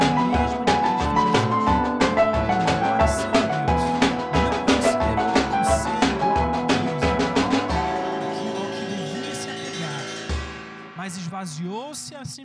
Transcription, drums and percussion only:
0.01 snare loud
0.01 hi-hat pedal loud
0.18 snare soft
0.34 kick loud
0.34 snare soft
0.51 snare soft
0.67 snare loud
0.67 hi-hat pedal medium
0.84 snare soft
1.00 kick loud
1.00 snare soft
1.18 snare soft
1.26 snare soft
1.34 snare loud
1.34 hi-hat pedal medium
1.51 snare soft
1.68 kick loud
1.68 snare soft
1.84 snare soft
2.01 snare loud
2.01 hi-hat pedal loud
2.18 snare soft
2.34 kick loud
2.34 snare soft
2.51 snare soft
2.59 snare soft
2.67 snare loud
2.67 hi-hat pedal medium
2.84 snare soft
3.01 kick loud
3.01 snare soft
3.18 snare soft
3.34 snare loud
3.34 hi-hat pedal medium
3.51 snare soft
3.68 kick loud
3.68 snare soft
3.85 snare soft
3.94 snare soft
4.02 snare loud
4.02 hi-hat pedal medium
4.18 snare soft
4.35 kick loud
4.35 snare medium
4.52 snare medium
4.68 snare loud
4.68 hi-hat pedal loud
4.85 snare medium
5.01 kick loud
5.01 snare soft
5.18 snare soft
5.27 snare soft
5.35 snare loud
5.35 hi-hat pedal medium
5.52 snare soft
5.68 kick loud
5.68 snare soft
5.86 snare soft
6.02 snare loud
6.02 hi-hat pedal medium
6.19 snare soft
6.36 kick loud
6.36 snare soft
6.53 snare soft
6.69 snare loud
6.69 hi-hat pedal medium
6.86 snare soft
7.03 kick loud
7.03 snare medium
7.19 snare medium
7.36 snare medium
7.36 hi-hat pedal medium
7.52 snare medium
7.70 kick loud
7.70 crash loud
7.87 crash medium
7.95 ride soft
8.04 crash soft
8.12 ride soft
8.20 crash soft
8.29 ride medium
8.37 crash medium
8.46 ride medium
8.55 crash medium
8.63 ride medium
8.72 crash medium
8.80 ride medium
8.88 crash medium
8.97 ride medium
9.05 crash medium
9.14 ride medium
9.23 crash medium
9.31 ride medium
9.39 crash medium
9.47 ride medium
9.56 crash medium
9.64 ride medium
9.73 crash medium
9.82 ride medium
9.90 crash medium
9.98 ride medium
10.07 crash loud
10.15 ride medium
10.29 kick loud
10.29 crash loud

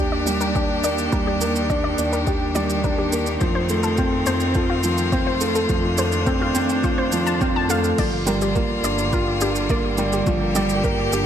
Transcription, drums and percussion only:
0.27 shaker medium
0.41 shaker soft
0.56 kick loud
0.56 shaker soft
0.84 shaker medium
0.98 shaker soft
1.12 kick medium
1.12 shaker soft
1.41 shaker medium
1.56 shaker soft
1.70 kick medium
1.70 shaker soft
1.98 shaker medium
2.13 shaker soft
2.27 kick medium
2.27 shaker soft
2.55 shaker medium
2.70 shaker soft
2.84 kick loud
2.84 shaker soft
3.12 shaker medium
3.26 shaker soft
3.41 kick loud
3.41 shaker soft
3.69 shaker medium
3.83 shaker soft
3.97 kick medium
3.97 shaker soft
4.26 shaker medium
4.40 shaker soft
4.54 kick loud
4.54 shaker soft
4.83 shaker medium
4.98 shaker soft
5.12 kick medium
5.12 shaker soft
5.41 shaker medium
5.55 shaker soft
5.69 kick medium
5.69 shaker soft
5.98 shaker medium
6.12 shaker soft
6.27 kick loud
6.27 shaker soft
6.55 shaker medium
6.69 shaker soft
6.84 kick loud
6.84 shaker soft
7.12 shaker medium
7.27 shaker soft
7.41 kick loud
7.41 shaker soft
7.70 shaker medium
7.84 shaker soft
7.98 kick loud
7.98 crash loud
7.98 shaker soft
8.27 shaker medium
8.42 shaker soft
8.56 kick loud
8.56 shaker soft
8.84 shaker medium
8.98 shaker soft
9.13 kick loud
9.13 shaker soft
9.41 shaker medium
9.56 shaker soft
9.69 kick loud
9.69 shaker soft
9.98 shaker medium
10.13 shaker soft
10.27 kick loud
10.27 shaker soft
10.55 shaker medium
10.69 shaker soft
10.84 kick loud
10.84 shaker soft
11.13 shaker medium

